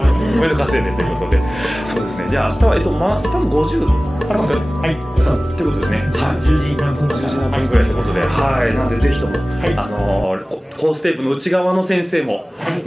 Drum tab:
HH |x-x-x-x-x-x-x-x-|x-x-x-x-x-x-x-x-|x-x-x-x-x-x-x-x-|x-x-x-x-x-x-x-x-|
SH |xxxxxxxxxxxxxxxx|xxxxxxxxxxxxxxxx|xxxxxxxxxxxxxxxx|xxxxxxxxxxxxxxxx|
SD |----r-r---r-r---|----r-----r-r---|----r-r---r-r---|---rr-----r-r---|
BD |o-------o-------|o-------o-------|o-------o-------|o-------o-------|